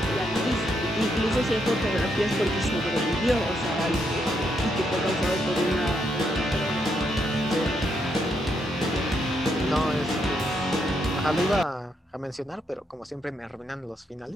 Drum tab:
CC |--------|--------|--------|x-------|
HH |o-o-o-o-|o-o-o-o-|o-o-o---|--o-----|
SD |--o---o-|--o---o-|--o---oo|--o-oooo|
BD |o--oo--o|o--oo--o|o--oo---|o--oo---|

CC |x-------|--------|--------|--------|
HH |--o-o-o-|o-o-o-o-|o-o-o-o-|o-o-o-o-|
SD |--o---o-|--o---o-|--o---o-|--o---o-|
BD |o--oo--o|o--oo--o|o--oo--o|o--oo--o|

CC |x-------|
HH |--o-o-o-|
SD |--o---o-|
BD |---oo--o|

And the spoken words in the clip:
la nariz. Incluso Ah. sí hay fotografías porque sobrevivió, o sea, al Ujú. que, y que fue causado por una, por una droga, si Sí. no mal recuerdo. Y de No, hecho, este... Ajá, lo iba a, a mencionar, pero como siempre me arruinan los finales.